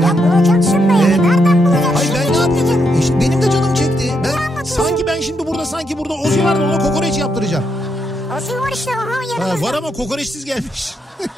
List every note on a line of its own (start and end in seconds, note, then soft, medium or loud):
0.00 2.26 D3 medium
0.00 0.19 E3 medium
0.00 0.66 C4 soft
0.00 0.17 F4 medium
0.17 0.66 F3 medium
0.17 1.18 F4 medium
0.66 1.19 G3 medium
0.66 1.72 C4 soft
1.17 1.75 F3 medium
1.17 2.28 F4 soft
1.73 2.18 D3 medium
1.73 2.85 C4 soft
2.19 2.29 D3 soft
2.28 6.30 F2 medium
2.28 4.78 C3 medium
2.28 3.45 A4 soft
2.86 4.09 C4 soft
3.46 3.77 G4 soft
3.77 4.77 A4 soft
4.09 5.52 C4 soft
4.78 6.44 A4 soft
5.52 6.36 C4 soft
6.24 10.30 C3 medium
6.31 10.37 G3 soft
6.36 10.42 C4 medium
6.40 10.46 E4 medium
6.44 10.50 G4 medium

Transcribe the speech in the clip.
Ben Ya bulacaksın da yani. Evet. Nereden bulacaksın? Hayır Şimdi ben ne yapayım? canım. E şimdi benim de canım çekti. Ben sanki ben şimdi burada sanki burada Ozi var da ona kokoreç yaptıracağım. Ozi var işte aha Ha, yanımızda. var ama kokoreçsiz gelmiş.